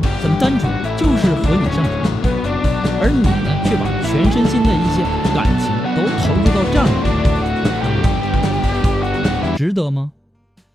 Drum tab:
CC |x---------------|----------------|----------------|----------------|
HH |--x-x-x-x-x-x-x-|x-x-x-x-x-x-x-x-|x-x-x-x-x-x-x-x-|x-x-x-x---------|
SD |----o-------o---|-o--o-------o---|----o-------o---|--o-o-------o---|
T2 |----------------|----------------|----------------|--------------o-|
FT |----------------|----------------|----------------|---------------o|
BD |o---------o---o-|------o---o---o-|o---------o---o-|------o---------|

CC |x---------------|----------------|
HH |--xxx-x-xxxxxxx-|x-x-xxxxx-xxxxx-|
SD |----o------oo---|----o------oo---|
T2 |----------------|----------------|
FT |----------------|----------------|
BD |o--o--o-o-------|o--o--o-o-------|